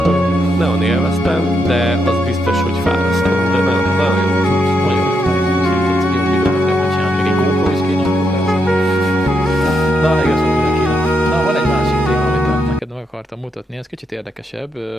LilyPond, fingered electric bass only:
\new Staff \with { instrumentName = "Fingered electric bass" } { \clef bass \time 4/4 \key fis \major \tempo 4 = 75 eis,4. eis,8 eis,4. eis,8 | fis,8. fis,4. r16 eis,4. | fis,4. fis,8 fis,4. cis,8 | dis,8. dis,4. r16 cis,4. | }